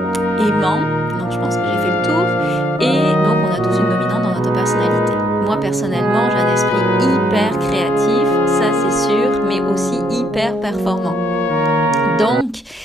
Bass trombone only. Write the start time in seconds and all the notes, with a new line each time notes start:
Already playing: F#2
0.44 G#2
0.83 A#2
1.22 A#2
1.62 G#2
2.01 A#2
2.40 D3
2.79 D#3
3.57 A#2
3.96 B2
4.36 B2
4.74 A#2
5.14 G#2
5.52 C#3
5.92 B2
6.31 B2
6.71 A#2
7.10 G#2
7.50 C#3
10.70 F#3
11.10 F3
11.49 D#3
11.89 C#3
12.28 B2